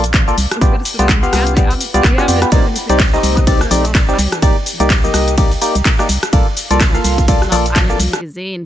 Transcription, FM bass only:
0.00 0.32 A#1 loud
0.38 0.47 C2 loud
0.61 0.70 C2 loud
0.99 1.27 C2 medium
1.33 1.75 C2 loud
1.94 2.01 C2 medium
2.04 2.13 C2 medium
2.28 2.45 F2 medium
2.52 2.61 C2 loud
2.89 3.18 C2 medium
3.23 3.65 C2 loud
3.71 4.13 A#1 loud
4.19 4.27 C2 loud
4.42 4.51 C2 loud
4.80 5.08 C2 medium
5.14 5.56 C2 loud
5.75 5.82 C2 medium
6.09 6.18 C2 medium
6.33 6.42 C2 loud
6.71 6.99 C2 loud
7.04 7.46 C2 loud
7.52 7.94 A#1 loud
8.00 8.08 C2 loud

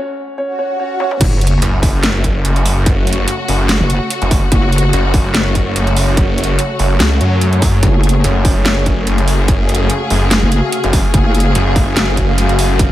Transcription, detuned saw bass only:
1.62 2.43 F#1 loud
2.45 3.26 F#1 loud
3.48 3.68 F#1 loud
3.69 3.78 F#1 loud
4.22 4.41 F#1 medium
4.93 5.74 F#1 loud
5.76 6.57 F#1 loud
6.79 6.99 F#1 loud
7.00 7.19 C#2 loud
7.21 7.81 F#2 loud
8.24 9.05 F#1 loud
9.07 9.88 F#1 loud
10.10 10.30 F#1 loud
10.31 10.40 F#1 loud
10.84 11.03 F#1 medium
11.55 12.36 F#1 loud
12.38 12.91 F#1 medium

